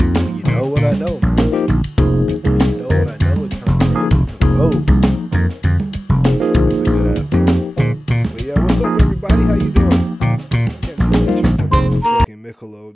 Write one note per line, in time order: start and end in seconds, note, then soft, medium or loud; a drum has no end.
0.00 0.23 F2 medium
0.00 0.35 F3 medium
0.00 0.36 A#3 medium
0.00 0.36 D#4 medium
0.00 0.36 F4 medium
0.00 kick medium
0.00 ride medium
0.00 high conga medium
0.15 snare loud
0.15 ride medium
0.44 0.59 A#2 loud
0.44 0.57 F3 medium
0.44 0.57 A#3 medium
0.44 0.57 D#4 medium
0.44 0.58 G#4 medium
0.44 snare soft
0.44 hi-hat pedal medium
0.44 ride medium
0.44 low conga medium
0.60 0.67 D#4 soft
0.60 snare soft
0.76 0.88 A#2 medium
0.76 ride medium
0.76 low conga medium
0.92 snare soft
0.92 high conga medium
1.07 muted slap bass stroke soft
1.07 hi-hat pedal medium
1.07 ride medium
1.22 1.46 A#1 medium
1.22 high conga medium
1.37 1.49 F3 medium
1.37 1.49 A#3 medium
1.37 1.50 D#4 medium
1.37 1.50 A#4 medium
1.37 snare loud
1.37 ride medium
1.52 1.64 F3 loud
1.52 1.64 A#3 loud
1.52 1.64 D#4 loud
1.52 1.65 G4 loud
1.52 snare soft
1.66 1.81 A#1 medium
1.66 1.74 D#4 soft
1.66 hi-hat pedal medium
1.66 ride medium
1.66 low conga medium
1.84 ride medium
1.97 2.22 F1 medium
1.97 2.34 F3 medium
1.97 2.34 A#3 medium
1.97 2.34 D#4 medium
1.97 2.34 G#4 loud
1.97 kick loud
1.97 ride medium
2.28 muted slap bass stroke soft
2.28 hi-hat pedal medium
2.28 ride medium
2.28 low conga medium
2.44 2.69 C2 medium
2.44 2.80 F3 medium
2.44 2.80 A#3 medium
2.44 2.81 D#4 medium
2.44 2.81 G#4 medium
2.44 ride medium
2.44 high conga medium
2.60 snare loud
2.60 ride medium
2.89 3.02 F2 loud
2.89 3.02 F3 medium
2.89 3.02 A#3 medium
2.89 3.02 D#4 medium
2.89 3.02 A#4 medium
2.89 hi-hat pedal medium
2.89 ride medium
2.89 low conga medium
3.04 3.12 D#4 soft
3.04 3.13 G#4 soft
3.04 snare soft
3.20 3.33 F2 medium
3.20 ride medium
3.20 low conga medium
3.36 high conga medium
3.51 muted slap bass stroke soft
3.51 snare soft
3.51 hi-hat pedal medium
3.51 ride medium
3.67 3.91 F1 medium
3.67 snare soft
3.67 high conga medium
3.79 3.93 F3 medium
3.79 3.93 A#3 medium
3.79 3.93 D#4 medium
3.79 3.93 G#4 medium
3.79 snare loud
3.79 ride medium
3.94 4.07 F3 loud
3.94 4.07 A#3 medium
3.94 4.08 D#4 medium
3.94 4.08 G#4 loud
4.11 4.24 F1 medium
4.11 kick medium
4.11 hi-hat pedal medium
4.11 ride medium
4.11 low conga medium
4.28 muted slap bass stroke soft
4.28 snare soft
4.40 4.65 F1 medium
4.40 4.77 F3 loud
4.40 4.78 A#3 medium
4.40 4.78 D#4 medium
4.40 4.78 G#4 loud
4.40 kick loud
4.40 ride medium
4.72 muted slap bass stroke soft
4.72 hi-hat pedal medium
4.72 ride medium
4.72 low conga medium
4.87 5.12 C2 medium
4.87 5.24 F3 medium
4.87 5.24 A#3 medium
4.87 5.24 D#4 medium
4.87 5.24 G#4 medium
4.87 kick medium
4.87 ride medium
4.87 high conga medium
5.03 snare loud
5.03 ride medium
5.31 5.46 F2 loud
5.31 5.45 F3 medium
5.31 5.45 A#3 medium
5.31 5.45 D#4 medium
5.31 5.46 A#4 medium
5.31 hi-hat pedal medium
5.31 ride medium
5.31 low conga medium
5.50 5.57 A#4 soft
5.50 snare soft
5.63 5.76 F2 medium
5.63 ride medium
5.63 low conga medium
5.80 high conga medium
5.93 muted slap bass stroke soft
5.93 hi-hat pedal medium
5.93 ride medium
6.09 6.33 F1 medium
6.09 high conga medium
6.24 6.37 F3 medium
6.24 6.37 A#3 medium
6.24 6.37 D#4 medium
6.24 6.38 G#4 medium
6.24 snare loud
6.24 ride medium
6.40 6.52 F3 loud
6.40 6.52 A#3 loud
6.40 6.53 D#4 loud
6.40 6.53 G#4 loud
6.40 snare soft
6.54 6.67 A#1 medium
6.54 7.16 F3 medium
6.54 7.16 A#3 medium
6.54 7.17 D#4 medium
6.54 7.17 G#4 medium
6.54 kick loud
6.54 hi-hat pedal medium
6.54 ride medium
6.54 low conga medium
6.70 muted slap bass stroke soft
6.70 snare soft
6.70 ride medium
6.85 7.10 A#1 medium
6.85 ride medium
7.16 muted slap bass stroke soft
7.16 hi-hat pedal medium
7.16 ride medium
7.16 low conga medium
7.32 7.56 F2 medium
7.32 7.68 F3 medium
7.32 7.68 A#3 medium
7.32 7.68 D#4 medium
7.32 7.69 G4 loud
7.32 ride medium
7.32 high conga medium
7.47 snare loud
7.47 ride medium
7.77 7.91 A#2 loud
7.77 7.90 F3 medium
7.77 7.90 A#3 medium
7.77 7.90 D#4 medium
7.77 7.90 G#4 medium
7.77 hi-hat pedal medium
7.77 ride medium
7.77 low conga medium
7.93 8.00 D#4 soft
7.93 8.01 F4 soft
8.08 8.21 A#2 medium
8.08 ride medium
8.08 low conga medium
8.25 snare soft
8.25 high conga medium
8.38 muted slap bass stroke soft
8.38 hi-hat pedal medium
8.38 ride medium
8.56 8.78 A#1 medium
8.56 high conga medium
8.68 8.81 F3 medium
8.68 8.81 A#3 medium
8.68 8.81 D#4 medium
8.68 8.81 G#4 medium
8.68 snare medium
8.68 ride medium
8.83 8.96 F3 loud
8.83 8.96 A#3 loud
8.83 8.96 D#4 loud
8.83 8.96 G#4 loud
8.99 9.11 A#1 medium
8.99 kick medium
8.99 hi-hat pedal medium
8.99 ride medium
8.99 low conga medium
9.16 muted slap bass stroke soft
9.28 9.53 A#1 medium
9.28 9.65 F3 medium
9.28 9.66 A#3 medium
9.28 9.66 D#4 medium
9.28 9.66 G#4 loud
9.28 kick loud
9.28 ride medium
9.60 muted slap bass stroke soft
9.60 hi-hat pedal medium
9.60 ride medium
9.60 high conga medium
9.60 low conga medium
9.76 10.00 F2 medium
9.76 10.12 F3 medium
9.76 10.12 A#3 medium
9.76 10.12 D#4 medium
9.76 10.12 G4 medium
9.76 kick medium
9.76 ride medium
9.76 high conga medium
9.91 snare loud
9.91 ride medium
10.20 10.34 A#2 medium
10.20 10.33 F3 medium
10.20 10.33 A#3 medium
10.20 10.34 D#4 medium
10.20 10.34 G4 medium
10.20 hi-hat pedal medium
10.20 ride medium
10.20 low conga medium
10.38 snare soft
10.51 10.65 A#2 medium
10.51 ride medium
10.51 low conga medium
10.67 snare soft
10.67 high conga medium
10.83 muted slap bass stroke soft
10.83 snare soft
10.83 hi-hat pedal medium
10.83 ride medium
10.98 11.23 A#1 medium
10.98 snare soft
10.98 high conga medium
11.10 11.24 F3 medium
11.10 11.24 A#3 medium
11.10 11.24 D#4 medium
11.10 11.25 G#4 medium
11.10 ride medium
11.10 high conga medium
11.14 snare medium
11.27 11.39 F3 loud
11.27 11.40 A#3 medium
11.27 11.40 D#4 medium
11.27 11.40 F4 loud
11.27 snare soft
11.27 high conga medium
11.41 11.56 A#1 medium
11.41 11.50 D#4 soft
11.41 11.50 G4 soft
11.41 snare medium
11.41 hi-hat pedal medium
11.41 low conga medium
11.58 muted slap bass stroke soft
11.58 floor tom medium
11.58 low conga medium
11.70 11.97 F1 medium
11.70 11.96 F3 medium
11.70 11.97 A#3 medium
11.70 11.87 C4 medium
11.70 11.97 D#4 medium
11.70 11.97 G#4 medium
11.70 11.79 C6 medium
11.70 kick loud
11.70 hi-hat pedal medium
11.70 ride medium
11.91 snare soft
12.03 12.24 A#3 medium
12.03 12.11 D#4 soft
12.03 12.12 G#4 soft
12.03 12.24 A#5 loud
12.03 hi-hat pedal medium
12.03 ride soft
12.20 12.24 D#2 medium
12.20 kick medium
12.20 ride soft